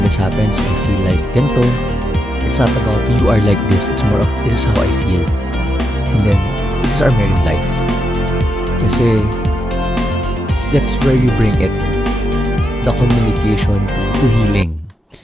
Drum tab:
CC |----------------|----------------|----------------|----------------|
HH |xxxxxxxxxxxxxxox|xxxxxxxxxxxxxxox|xxxxxxxxxxxxxxox|xxxxxxxxxxxxxxox|
TB |xx-xxx-xxx-xxx-x|xx-xxx-xxx-xxx-x|xx-xxx-xxx-xxx-x|xx-xxx-xxx-xxx-x|
SD |----o-------o---|----o-------o---|----o-------o---|----o-------o---|
BD |o-----o-o-------|o-------o-------|o-----o-o-------|o-------o-------|

CC |----------------|x---------------|----------------|
HH |xxxxxxxxxxxxxxox|xxxxxxxxxxxxxxox|xxxxxxxxxxxxxxox|
TB |xx-xxx-xxx-xxx-x|xx-xxx-xxx-xxx-x|xx-xxx-xxx-xxx-x|
SD |----o-------o---|----o-------o---|----o-------o---|
BD |o-----o-o-------|o-------o-------|o-----o-o-------|